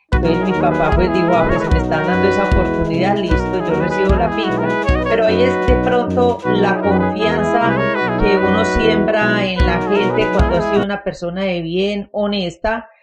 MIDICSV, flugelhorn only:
0, 0, Header, 1, 2, 480
1, 0, Start_track
1, 0, Key_signature, 5, "major"
1, 0, Tempo, 395517
1, 153, Time_signature, 2, 2, 24, 8
1, 7352, Tempo, 391645
1, 13203, End_track
2, 0, Start_track
2, 0, Title_t, "Flugelhorn"
2, 0, Program_c, 0, 56
2, 153, Note_on_c, 0, 66, 74
2, 213, Note_off_c, 0, 66, 0
2, 270, Note_on_c, 0, 66, 57
2, 334, Note_on_c, 0, 64, 45
2, 352, Note_off_c, 0, 66, 0
2, 370, Note_on_c, 0, 66, 57
2, 388, Note_off_c, 0, 64, 0
2, 482, Note_on_c, 0, 64, 53
2, 500, Note_off_c, 0, 66, 0
2, 568, Note_off_c, 0, 64, 0
2, 575, Note_on_c, 0, 66, 70
2, 706, Note_on_c, 0, 70, 49
2, 724, Note_off_c, 0, 66, 0
2, 726, Note_on_c, 0, 68, 60
2, 744, Note_off_c, 0, 70, 0
2, 819, Note_off_c, 0, 68, 0
2, 826, Note_on_c, 0, 68, 77
2, 1089, Note_on_c, 0, 64, 78
2, 1107, Note_off_c, 0, 68, 0
2, 1213, Note_off_c, 0, 64, 0
2, 1221, Note_on_c, 0, 66, 48
2, 1319, Note_on_c, 0, 64, 70
2, 1338, Note_off_c, 0, 66, 0
2, 1519, Note_off_c, 0, 64, 0
2, 1519, Note_on_c, 0, 64, 76
2, 1647, Note_on_c, 0, 68, 68
2, 1665, Note_off_c, 0, 64, 0
2, 1779, Note_on_c, 0, 70, 91
2, 1797, Note_off_c, 0, 68, 0
2, 1894, Note_on_c, 0, 68, 69
2, 1913, Note_off_c, 0, 70, 0
2, 1943, Note_on_c, 0, 70, 83
2, 1962, Note_off_c, 0, 68, 0
2, 2034, Note_on_c, 0, 66, 71
2, 2053, Note_off_c, 0, 70, 0
2, 2164, Note_off_c, 0, 66, 0
2, 2164, Note_on_c, 0, 66, 51
2, 2292, Note_off_c, 0, 66, 0
2, 2292, Note_on_c, 0, 66, 76
2, 2532, Note_off_c, 0, 66, 0
2, 2532, Note_on_c, 0, 66, 78
2, 3507, Note_off_c, 0, 66, 0
2, 4010, Note_on_c, 0, 66, 69
2, 4103, Note_off_c, 0, 66, 0
2, 4103, Note_on_c, 0, 66, 58
2, 4372, Note_on_c, 0, 64, 63
2, 4390, Note_off_c, 0, 66, 0
2, 4507, Note_on_c, 0, 66, 72
2, 4525, Note_off_c, 0, 64, 0
2, 4633, Note_on_c, 0, 68, 64
2, 4651, Note_off_c, 0, 66, 0
2, 4714, Note_off_c, 0, 68, 0
2, 4722, Note_on_c, 0, 68, 73
2, 4926, Note_off_c, 0, 68, 0
2, 4933, Note_on_c, 0, 64, 71
2, 5086, Note_on_c, 0, 66, 62
2, 5104, Note_off_c, 0, 64, 0
2, 5200, Note_on_c, 0, 64, 69
2, 5218, Note_off_c, 0, 66, 0
2, 5446, Note_on_c, 0, 59, 75
2, 5464, Note_off_c, 0, 64, 0
2, 5607, Note_on_c, 0, 66, 57
2, 5626, Note_off_c, 0, 59, 0
2, 5702, Note_on_c, 0, 68, 81
2, 5721, Note_off_c, 0, 66, 0
2, 5925, Note_off_c, 0, 68, 0
2, 5932, Note_on_c, 0, 66, 81
2, 6067, Note_on_c, 0, 71, 68
2, 6085, Note_off_c, 0, 66, 0
2, 6165, Note_off_c, 0, 71, 0
2, 6183, Note_on_c, 0, 70, 79
2, 6285, Note_off_c, 0, 70, 0
2, 6395, Note_on_c, 0, 66, 86
2, 7302, Note_off_c, 0, 66, 0
2, 7830, Note_on_c, 0, 66, 78
2, 7967, Note_off_c, 0, 66, 0
2, 7967, Note_on_c, 0, 66, 65
2, 8214, Note_on_c, 0, 64, 54
2, 8232, Note_off_c, 0, 66, 0
2, 8317, Note_off_c, 0, 64, 0
2, 8333, Note_on_c, 0, 66, 67
2, 8441, Note_on_c, 0, 68, 64
2, 8460, Note_off_c, 0, 66, 0
2, 8525, Note_off_c, 0, 68, 0
2, 8532, Note_on_c, 0, 68, 87
2, 8646, Note_off_c, 0, 68, 0
2, 8759, Note_on_c, 0, 64, 72
2, 8890, Note_on_c, 0, 66, 68
2, 8908, Note_off_c, 0, 64, 0
2, 8993, Note_on_c, 0, 64, 74
2, 9011, Note_off_c, 0, 66, 0
2, 9216, Note_off_c, 0, 64, 0
2, 9224, Note_on_c, 0, 64, 81
2, 9351, Note_on_c, 0, 68, 74
2, 9369, Note_off_c, 0, 64, 0
2, 9463, Note_on_c, 0, 70, 88
2, 9482, Note_off_c, 0, 68, 0
2, 9684, Note_on_c, 0, 66, 85
2, 9703, Note_off_c, 0, 70, 0
2, 9843, Note_on_c, 0, 64, 63
2, 9861, Note_off_c, 0, 66, 0
2, 9970, Note_on_c, 0, 66, 80
2, 9988, Note_off_c, 0, 64, 0
2, 10232, Note_off_c, 0, 66, 0
2, 10232, Note_on_c, 0, 66, 83
2, 11194, Note_off_c, 0, 66, 0
2, 11701, Note_on_c, 0, 66, 71
2, 11849, Note_off_c, 0, 66, 0
2, 11849, Note_on_c, 0, 66, 63
2, 12083, Note_on_c, 0, 64, 60
2, 12102, Note_off_c, 0, 66, 0
2, 12173, Note_on_c, 0, 66, 76
2, 12191, Note_off_c, 0, 64, 0
2, 12311, Note_on_c, 0, 68, 57
2, 12330, Note_off_c, 0, 66, 0
2, 12351, Note_off_c, 0, 68, 0
2, 12351, Note_on_c, 0, 68, 67
2, 12400, Note_off_c, 0, 68, 0
2, 12410, Note_on_c, 0, 68, 68
2, 12646, Note_on_c, 0, 64, 71
2, 12664, Note_off_c, 0, 68, 0
2, 12798, Note_on_c, 0, 66, 61
2, 12817, Note_off_c, 0, 64, 0
2, 12876, Note_on_c, 0, 64, 74
2, 12894, Note_off_c, 0, 66, 0
2, 13137, Note_on_c, 0, 59, 67
2, 13155, Note_off_c, 0, 64, 0
2, 13203, Note_off_c, 0, 59, 0
2, 13203, End_track
0, 0, End_of_file